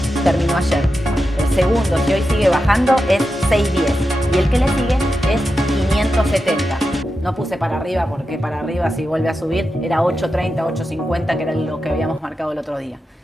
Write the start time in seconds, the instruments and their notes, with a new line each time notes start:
Already playing: detuned saw bass C#2, analog synth pad F4 G#4 C#5
0.04 acid bass A#2, ride, shaker
0.15 synth stab G#3 C#4 F4 C#5, snare, shaker
0.26 acid bass F#2, snare, ride, shaker
0.38 acid bass C#2, snare
0.48 synth stab G#3 C#4 F4 C#5, ride, shaker
0.61 acid bass C#2, shaker
0.71 acid bass F#2, synth stab G#3 C#4 F4 D#5, ride, shaker
0.83 acid bass A#2, kick
0.94 detuned saw bass G#1, ride, shaker
1.06 acid bass F#2, synth stab G#3 C#4 F4 C#5, shaker
1.16 acid bass C#2, snare, ride, shaker
1.39 acid bass C#2, synth stab G#3 C#4 F4 C#5, kick, ride, shaker
1.51 acid bass F#2, snare, shaker
1.61 detuned saw bass C#2, acid bass A#2, synth stab G#3 C#4 F4 C#5, kick, ride, shaker
1.74 snare
1.84 acid bass F#2, ride, shaker
1.96 acid bass C#2, synth stab G#3 C#4 F4 C#5, snare, shaker
2.07 snare, ride, shaker
2.19 acid bass C#2, snare
2.30 acid bass F#2, synth stab G#3 C#4 F4 C#5, kick, ride, shaker
2.41 acid bass A#2, snare, shaker
2.52 synth stab G#3 C#4 F4 D#5, ride, shaker
2.64 acid bass F#2, kick
2.75 acid bass C#2, ride, shaker
2.87 synth stab G#3 C#4 F4 C#5, shaker
2.97 acid bass C#2, ride, shaker
3.09 acid bass F#2, ride
3.20 acid bass A#2, synth stab G#3 C#4 F4 C#5, snare, open hi-hat, shaker
3.32 shaker
3.42 detuned saw bass C#2, acid bass F#2, synth stab G#3 C#4 F4 C#5, kick, ride, shaker
3.55 acid bass C#2, snare
3.65 ride, shaker
3.76 acid bass C#2, synth stab G#3 C#4 F4 C#5, snare, shaker
3.87 acid bass F#2, snare, ride, shaker
3.99 acid bass A#2, snare
4.10 synth stab G#3 C#4 F4 C#5, ride, shaker
4.22 acid bass F#2, shaker
4.32 acid bass C#2, synth stab G#3 C#4 F4 D#5, ride, shaker
4.45 kick
4.55 detuned saw bass G#1, acid bass C#2, kick, ride, shaker
4.67 acid bass F#2, synth stab G#3 C#4 F4 C#5, snare, shaker
4.78 acid bass A#2, ride, shaker
4.90 kick, ride
5.00 acid bass F#2, synth stab G#3 C#4 F4 C#5, snare, shaker
5.12 acid bass C#2, ride, shaker
5.23 detuned saw bass C#2, synth stab G#3 C#4 F4 C#5, kick, ride, shaker
5.36 acid bass C#2, snare
5.45 acid bass F#2, ride, shaker
5.57 acid bass A#2, synth stab G#3 C#4 F4 C#5, snare, ride, shaker
5.68 snare, ride, shaker
5.80 acid bass F#2, snare
5.90 acid bass C#2, synth stab G#3 C#4 F4 C#5, kick, ride, shaker
6.02 snare, shaker
6.13 acid bass C#2, synth stab G#3 C#4 F4 D#5, ride, shaker
6.25 acid bass F#2, snare
6.36 acid bass A#2, ride, shaker
6.48 synth stab G#3 C#4 F4 C#5, shaker
6.59 acid bass F#2, ride, shaker
6.71 acid bass C#2, ride
6.81 synth stab G#3 C#4 F4 C#5, snare, ride, shaker
6.93 detuned saw bass C#2, acid bass C#2, snare, ride, shaker
7.02 analog synth pad D#3 A#3 F#4 C#5, synth stab A#3 D#4 F#4 C#5, downlifter
7.16 acid bass D#2
7.26 acid bass G#2
7.38 acid bass C#3, synth stab A#3 D#4 F#4 C#5
7.61 acid bass A#2
7.71 acid bass D#2, synth stab A#3 D#4 F#4 C#5
7.94 acid bass D#2, synth stab A#3 D#4 F#4 D#5
8.06 acid bass G#2
8.17 acid bass C#3
8.28 synth stab A#3 D#4 F#4 C#5
8.39 acid bass A#2
8.51 acid bass D#2
8.61 synth stab A#3 D#4 F#4 C#5
8.74 acid bass D#2
8.84 acid bass G#2, synth stab A#3 D#4 F#4 C#5
8.96 acid bass C#3
9.19 acid bass A#2, synth stab A#3 D#4 F#4 C#5
9.30 acid bass D#2
9.52 acid bass D#2, synth stab A#3 D#4 F#4 C#5
9.64 acid bass G#2
9.74 acid bass C#3, synth stab A#3 D#4 F#4 D#5
9.97 acid bass A#2
10.09 acid bass D#2, synth stab A#3 D#4 F#4 C#5
10.32 acid bass D#2
10.42 acid bass G#2, synth stab A#3 D#4 F#4 C#5
10.54 acid bass C#3
10.64 synth stab A#3 D#4 F#4 C#5
10.77 acid bass A#2
10.87 acid bass D#2
10.99 synth stab A#3 D#4 F#4 C#5
11.10 acid bass D#2
11.21 acid bass G#2
11.32 acid bass C#3, synth stab A#3 D#4 F#4 C#5
11.55 acid bass A#2, synth stab A#3 D#4 F#4 D#5
11.66 acid bass D#2
11.89 acid bass D#2, synth stab A#3 D#4 F#4 C#5
12.00 acid bass G#2
12.12 acid bass C#3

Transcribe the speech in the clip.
terminó ayer. El segundo, si hoy sigue bajando, es 6.10. Y el que le sigue es 570. No puse para arriba porque para arriba, si vuelve a subir, era 8.30, 8.50, que era lo que habíamos marcado el otro día.